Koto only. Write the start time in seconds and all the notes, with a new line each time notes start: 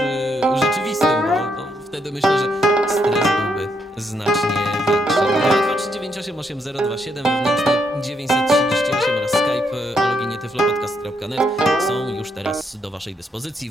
Already playing: D4 C5
0.62 G#4
1.03 D#4
1.41 G4
2.24 G4
2.63 G#4
2.92 G4
3.15 G#4
3.25 G4
4.28 G#4
4.35 G#4
4.43 G#4
4.49 G#4
4.55 G#4
4.65 G#4
4.73 G#4
4.79 G#4
4.87 G#4
4.93 G#4
5.09 G4
5.27 G#5 C6
5.32 D#5 G5
5.39 C5 D5
5.47 G#4
5.51 G4
7.25 C5
7.46 D5
7.58 D#5
7.66 D5
8.29 C5
8.51 D5
8.71 C5
8.92 C5
9.33 D5
9.72 C5
9.97 G4
10.59 G#4
11.58 G#4
11.66 G4